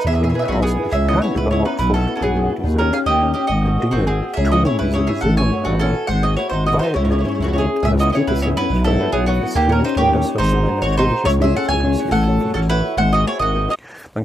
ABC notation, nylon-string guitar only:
X:1
M:6/8
L:1/8
Q:3/8=140
K:E
V:1 name="Nylon-string guitar"
E, [EGB] [EGB] B,, [EGB] [EGB] | [K:C#m] C, [B,CE] [B,CE] G, [B,CE] [B,CE] | B,, [B,EF] [B,EF] F, [B,EF] [B,EF] | D, [CD=G] [CDG] ^A, [CDG] [CDG] |
G, [FG^B] [FGB] D, [FGB] [FGB] | C, [CEG] [CEG] G, [CEG] [CEG] | A, [FAc] [FAc] E, [FAc] [FAc] | G, [FG^B] [FGB] D, [FGB] [FGB] |
C, [CEG] [CEG] G, [CEG] [CEG] | C, [B,CE] [B,CE] G, [B,CE] [B,CE] | B,, [F,B,E] [F,B,E] F, [F,B,E] [F,B,E] | D, [CD=G] [CDG] ^A, [CDG] [CDG] |
G, [FG^B] [FGB] D, [FGB] [FGB] | C, [CEG] [CEG] G, [CEG] [CEG] | A, [FAc] [FAc] E, [FAc] [FAc] | G, [FG^B] [FGB] D, [FGB] [FGB] |]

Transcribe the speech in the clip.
sich in mir aus. Und ich kann überhaupt Frucht bringen und diese äh, Dinge tun, diese Gesinnung haben, weil er in mir lebt. Anders geht es ja nicht, weil es hier nicht um das, was mein natürliches Leben produziert, geht. Man